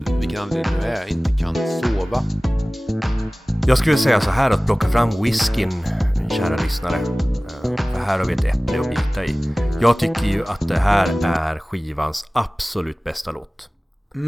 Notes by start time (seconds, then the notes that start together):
0.06 E2 B3 E4 F#4 B4, kick, closed hi-hat, shaker
0.21 shaker
0.36 open hi-hat, shaker
0.51 E3, shaker
0.66 E3, kick, snare, clap, closed hi-hat, shaker
0.81 shaker
0.95 open hi-hat, shaker
1.11 E2, shaker
1.25 kick, closed hi-hat, shaker
1.40 E2, shaker
1.55 E3 B3 E4 F#4 G#4, open hi-hat, shaker
1.70 shaker
1.85 kick, snare, clap, closed hi-hat, shaker
2.00 shaker
2.15 G#1, open hi-hat, shaker
2.30 shaker
2.44 A1 C#4 E4 A4 C#5, kick, closed hi-hat, shaker
2.59 shaker
2.74 open hi-hat, shaker
2.89 A2, shaker
3.04 A2, kick, snare, clap, closed hi-hat, shaker
3.18 shaker
3.33 open hi-hat, shaker
3.48 A1, shaker
3.63 kick, closed hi-hat, shaker
3.78 A1, shaker
3.93 A2 C#4 E4 A4 C#5, open hi-hat, shaker
4.08 shaker
4.22 kick, snare, clap, closed hi-hat, shaker
4.38 shaker
4.52 G#1, open hi-hat, shaker
4.67 shaker
4.81 A1 D4 F#4 A4 C#5, kick, closed hi-hat, shaker
4.97 shaker
5.11 open hi-hat, shaker
5.26 A2, shaker
5.41 A2, kick, snare, clap, closed hi-hat, shaker
5.56 shaker
5.71 open hi-hat, shaker
5.86 A1, shaker
6.00 kick, closed hi-hat, shaker
6.15 A1, shaker
6.30 A2 D4 F#4 A4 B4, open hi-hat, shaker
6.45 shaker
6.60 kick, snare, clap, closed hi-hat, shaker
6.75 shaker
6.90 B1 D4 F#4 A4 B4, open hi-hat, shaker
7.05 shaker
7.19 kick, closed hi-hat, shaker
7.34 shaker
7.49 open hi-hat, shaker
7.64 B2, shaker
7.79 B2, kick, snare, clap, closed hi-hat, shaker
7.94 shaker
8.09 open hi-hat, shaker
8.24 B1, shaker
8.38 kick, closed hi-hat, shaker
8.53 B1, shaker
8.68 B2 D4 F#4 A4 B4, open hi-hat, shaker
8.83 shaker
8.98 kick, snare, clap, closed hi-hat, shaker
9.13 shaker
9.27 D2, open hi-hat, shaker
9.42 shaker
9.57 E2 B3 E4 F#4 B4, kick, closed hi-hat, shaker
9.72 shaker
9.87 open hi-hat, shaker
10.02 E3, shaker
10.17 E3, kick, snare, clap, closed hi-hat, shaker
10.32 shaker
10.46 open hi-hat, shaker
10.61 E2, shaker
10.76 kick, closed hi-hat, shaker
10.91 E3, shaker
11.05 E2 B3 E4 F#4 B4, open hi-hat, shaker
11.21 E2, shaker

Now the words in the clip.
vilken anledning nu är, inte kan sova. Jag skulle säga så här att plocka fram whiskyn, kära lyssnare Eh, För här har vi ett äpple att bita i Jag tycker ju att det här är skivans absolut bästa låt